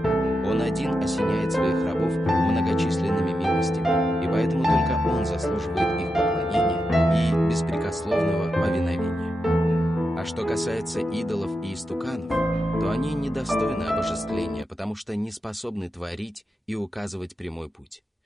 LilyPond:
\new Staff \with { instrumentName = "Grand piano" } { \time 3/4 \key a \minor \tempo 4 = 77 << { a'4. b'8 c''8 r8 | a''4. g''8 f''4 | a''4. g''8 f''8 f''8 | e''4. d''8 c''4 |
a'4 gis'4. r8 | <c'' c'''>4. <d'' d'''>8 <e'' e'''>4 | } \\ { c,8 <e a'>8 <c' a'>8 <e a'>8 <c' a'>8 <e a'>8 | f,8 <e a'>8 <c' a'>8 <e a'>8 <c' a'>8 <e a'>8 | d,8 <f a'>8 <d' a'>8 <f a'>8 <d' a'>8 <f a'>8 | e,8 <e gis'>8 <d' gis'>8 <e gis'>8 f,8 <a a'>8 |
e,8 <b e'>8 e'8 <b e'>8 e'8 <b e'>8 | a,,8 <a e'>4 <a e'>4 <a e'>8 | } >> }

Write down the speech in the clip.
Он один осеняет своих рабов многочисленными милостями, и поэтому только Он заслуживает их поклонения и беспрекословного повиновения. А что касается идолов и истуканов, то они недостойны обожествления, потому что не способны творить и указывать прямой путь,